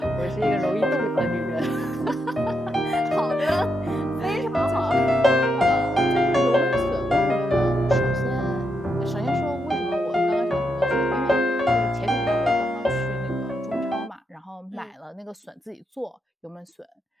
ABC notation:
X:1
M:3/4
L:1/16
Q:1/4=154
K:Cm
V:1 name="Grand piano"
e4 f2 e2 c2 B2 | c8- c2 z2 | e4 g2 f2 e2 d2 | e8- e2 z2 |
[K:Fm] =e4 f2 e2 c2 B2 | f4 g2 f2 d2 c2 | d4 f2 e2 =d4 | c8 z4 |
f4 g2 e2 f2 e2 | d3 c B2 A2 c3 d | f4 g2 e2 f4 | c6 d2 =e2 g2 |]
V:2 name="Grand piano" clef=bass
[C,,,C,,]4 [E,CG]4 [E,CG]4 | [E,,,E,,]4 [E,CG]4 [E,CG]4 | [E,,,E,,]4 [E,B,G]4 [E,B,G]4 | [G,,,G,,]4 [E,B,G]4 [E,B,G]4 |
[K:Fm] [G,,,G,,]4 [C,B,G]4 [C,B,G]4 | [A,,,A,,]4 [C,A,F]4 [C,A,F]4 | [B,,,,B,,,]4 [D,G,G]4 [=B,,,,=B,,,F,^G,F]4 | [C,,,C,,]4 [F,G,G]4 [C,,,C,,=E,G,G]4 |
F,,4 [F,A,F]4 [F,A,F]4 | D,,4 [A,CF]4 [A,CF]4 | B,,,4 [B,DF]4 [B,DF]4 | C,,4 [G,C=E]4 [G,CE]4 |]